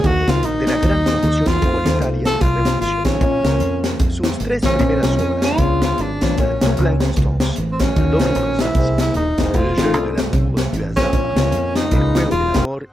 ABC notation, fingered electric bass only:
X:1
M:4/4
L:1/8
Q:"Swing" 1/4=152
K:Bbm
V:1 name="Fingered electric bass" clef=bass
E,, D,, B,,,2 E,,2 E,, =E,, | F,, E,, C,,2 C,,2 A,,, =A,,, | B,,, D,, F,,2 F,,2 A,,, =A,,, | B,,, C,, F,,2 D,,2 A,,, =A,,, |
B,,, C,, D,,2 D,,2 =A,,,2 | E,, C,, B,,,2 C,,2 ^D,,, =E,,, | F,,, =A,,, C,,2 C,,2 A,,,2 | B,,, D,, F,,2 D,,2 =E,,, F,,, |]